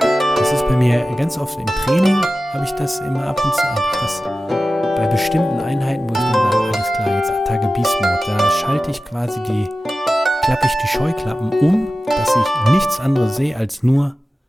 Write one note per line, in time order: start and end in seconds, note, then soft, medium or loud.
0.00 0.51 D2 medium
0.00 4.48 D3 medium
0.00 2.22 C4 medium
0.00 0.91 D4 medium
0.00 0.37 F#4 medium
0.00 0.18 E5 medium
0.20 0.35 D5 medium
0.36 2.02 F#4 medium
0.36 0.88 A4 medium
0.36 0.90 D5 medium
0.57 1.07 D2 medium
0.92 2.22 D4 medium
1.13 1.63 D2 medium
1.67 2.19 D2 medium
1.67 1.85 A4 medium
1.87 2.04 C5 medium
2.03 2.21 F#4 medium
2.03 2.23 D5 medium
2.23 2.75 D2 medium
2.23 3.31 F5 medium
2.58 4.45 F#4 medium
2.81 3.31 D2 medium
3.15 4.45 D4 medium
3.36 3.87 D2 medium
3.36 3.54 D5 medium
3.58 3.74 F5 medium
3.76 3.92 D5 medium
3.92 4.25 F#2 medium
3.92 4.25 D5 loud
4.25 4.47 G2 medium
4.49 4.99 A2 medium
4.49 6.69 E3 medium
4.49 8.95 G3 medium
4.49 5.37 C#4 medium
4.49 4.83 G4 medium
4.83 6.69 G4 medium
5.04 5.55 A2 medium
5.38 6.68 C#4 medium
5.60 6.11 A2 medium
6.15 6.49 B2 medium
6.15 6.33 A4 medium
6.34 6.51 C5 medium
6.52 6.72 A2 medium
6.52 6.70 C5 medium
6.72 7.23 G2 medium
6.72 7.80 F5 medium
7.06 8.92 G4 medium
7.29 7.79 G2 medium
7.63 8.93 F4 medium
7.83 8.34 G2 medium
7.83 8.01 D5 medium
8.03 8.20 F5 medium
8.22 8.38 D5 medium
8.39 8.72 F2 medium
8.39 8.71 D5 medium
8.73 8.93 E2 medium
8.94 9.45 D2 medium
9.28 10.94 F#4 medium
9.50 10.01 D2 medium
9.85 12.07 D4 medium
9.85 10.06 D5 medium
10.06 10.57 D2 medium
10.06 10.24 E5 medium
10.25 10.42 F#5 medium
10.43 10.60 A5 medium
10.62 11.12 D2 medium
10.62 10.94 A5 medium
10.94 11.52 F#4 medium
11.17 11.68 D2 medium
11.52 13.14 F#4 medium
11.73 12.23 D2 medium
12.07 13.36 D4 medium
12.07 12.27 A4 medium
12.27 12.78 D2 medium
12.27 12.45 C5 medium
12.46 12.63 D5 medium
12.66 12.94 D5 medium
12.82 13.33 D2 medium
13.16 13.35 F#4 medium
13.36 13.62 D2 medium